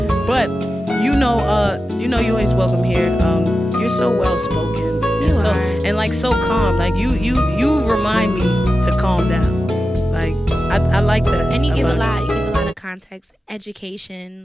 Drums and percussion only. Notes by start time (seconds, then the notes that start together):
0.09 kick, cross-stick, closed hi-hat, shaker
0.35 closed hi-hat, shaker
0.60 cross-stick, closed hi-hat, shaker
0.86 closed hi-hat, shaker
1.11 kick, closed hi-hat, shaker
1.38 cross-stick, closed hi-hat, shaker
1.63 closed hi-hat, shaker
1.89 closed hi-hat, shaker
2.15 kick, cross-stick, closed hi-hat, shaker
2.42 closed hi-hat, shaker
2.67 closed hi-hat, shaker
2.93 kick, closed hi-hat, shaker
3.20 kick, cross-stick, closed hi-hat, shaker
3.46 closed hi-hat, shaker
3.71 closed hi-hat, shaker
3.98 closed hi-hat, shaker
4.24 kick, cross-stick, closed hi-hat, shaker
4.50 closed hi-hat, shaker
4.76 cross-stick, closed hi-hat, shaker
5.01 closed hi-hat, shaker
5.27 kick, closed hi-hat, shaker
5.53 cross-stick, closed hi-hat, shaker
5.79 closed hi-hat, shaker
6.06 closed hi-hat, shaker
6.31 kick, cross-stick, closed hi-hat, shaker
6.58 closed hi-hat, shaker
6.83 closed hi-hat, shaker
7.09 kick, closed hi-hat, shaker
7.35 kick, cross-stick, closed hi-hat, shaker
7.61 closed hi-hat, shaker
7.87 closed hi-hat, shaker
8.13 closed hi-hat, shaker
8.39 kick, cross-stick, closed hi-hat, shaker
8.65 closed hi-hat, shaker
8.91 cross-stick, closed hi-hat, shaker
9.17 closed hi-hat, shaker
9.43 kick, closed hi-hat, shaker
9.69 cross-stick, closed hi-hat, shaker
9.95 closed hi-hat, shaker
10.21 closed hi-hat, shaker
10.47 kick, cross-stick, closed hi-hat, shaker
10.73 closed hi-hat, shaker
10.99 closed hi-hat, shaker
11.25 kick, closed hi-hat, shaker
11.50 kick, cross-stick, closed hi-hat, shaker
11.76 closed hi-hat, shaker
12.03 closed hi-hat, shaker
12.28 closed hi-hat, shaker
12.54 kick, cross-stick, closed hi-hat, shaker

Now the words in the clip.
But you know, uh, you know, you always welcome here. Um, you're so well spoken and You so are. and like so calm. Like you, you, you remind me to calm down. Like I, I like that. And you give a lot. You give a lot of context, education.